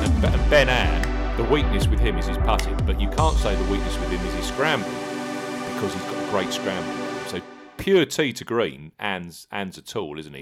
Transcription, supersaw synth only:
0.06 0.23 C4 loud
0.06 0.23 D4 medium
0.06 0.23 F#4 medium
0.06 0.23 A4 medium
0.06 0.23 D5 loud
0.26 0.82 B3 medium
0.26 0.82 D4 medium
0.26 0.82 F#4 medium
0.26 0.82 G4 medium
0.26 0.82 D5 loud
0.84 1.60 B3 medium
0.84 1.60 D4 medium
0.84 1.60 F#4 medium
0.84 1.60 G4 medium
0.84 1.60 E5 loud
1.62 1.79 B3 medium
1.62 1.79 D4 medium
1.62 1.79 F#4 medium
1.62 1.79 G4 medium
1.62 1.79 D5 loud
2.40 3.16 B3 medium
2.40 3.16 D4 medium
2.40 3.16 F#4 medium
2.40 3.16 G4 medium
2.40 3.16 E5 loud
3.18 7.25 B3 medium
3.18 7.25 D4 medium
3.18 7.25 F#4 medium
3.18 7.25 G4 medium
3.18 7.25 D5 medium

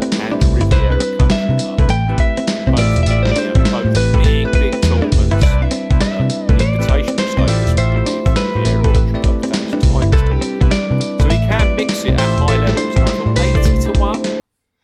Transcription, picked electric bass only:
0.42 0.58 C2 loud
0.61 0.69 G1 loud
0.71 0.95 C2 loud
1.20 1.28 C2 medium
1.30 muted picked electric bass stroke medium
1.49 1.58 C3 loud
1.78 1.87 C2 medium
1.89 2.13 A1 loud
2.67 2.75 C2 medium
2.77 2.93 A1 loud
2.96 3.05 E1 loud
3.06 3.31 A1 loud
3.55 3.64 A1 loud
3.65 muted picked electric bass stroke medium
3.85 3.93 A2 medium
3.95 4.44 A1 loud
4.83 4.99 E2 loud
5.12 5.28 F1 loud
5.32 5.40 G1 loud
5.42 5.66 C2 loud
5.91 5.99 C2 medium
6.00 muted picked electric bass stroke soft
6.20 6.28 C3 loud
6.49 6.58 C2 loud
6.59 6.84 A1 loud
7.37 7.46 C2 medium
7.47 7.63 A1 loud
7.67 7.75 E1 loud
7.77 8.01 A1 loud
8.26 8.34 A1 medium
8.36 muted picked electric bass stroke medium
8.55 8.64 A2 loud
8.65 9.14 A1 loud
9.83 9.99 C2 loud
10.02 10.11 G1 loud
10.13 10.37 C2 loud
10.61 10.70 C2 loud
10.71 muted picked electric bass stroke medium
10.91 10.99 C3 loud
11.20 11.28 C2 medium
11.30 11.54 A1 loud
12.08 12.17 C2 medium
12.18 12.34 A1 loud
12.38 12.46 E1 medium
12.48 12.72 A1 loud
12.96 13.05 A1 loud
13.26 13.34 A2 loud
13.36 13.85 C2 medium

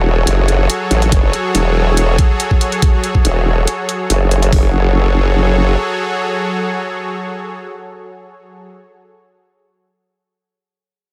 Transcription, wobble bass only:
0.00 0.25 E1 medium
0.27 0.68 F#1 medium
0.91 1.10 A1 medium
1.12 1.32 F#1 medium
1.55 2.17 E1 medium
3.25 3.66 E1 medium
4.10 4.51 F#1 medium
4.53 5.76 F#1 medium

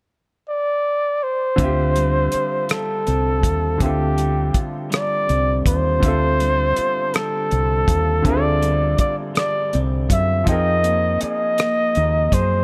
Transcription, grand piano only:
1.56 3.75 D3 medium
1.56 3.76 C4 medium
1.56 3.77 E5 medium
1.62 3.78 F4 medium
1.62 3.79 G4 medium
3.78 5.98 D3 medium
3.78 5.98 C4 medium
3.82 6.00 F4 soft
3.82 6.01 A4 medium
3.82 6.00 E5 medium
6.00 8.20 D3 medium
6.00 8.21 C4 medium
6.00 8.22 E5 soft
6.06 8.23 F4 medium
6.06 8.24 A4 medium
8.22 10.42 D3 medium
8.22 10.43 C4 medium
8.26 10.45 F4 medium
8.26 10.44 E5 medium
8.30 8.34 G#4 medium
8.37 10.49 A4 medium
10.44 12.63 F3 medium
10.44 12.63 C4 medium
10.44 12.63 D#4 medium
10.49 12.63 G#4 medium
10.49 12.63 A#4 medium
10.49 12.63 G5 medium

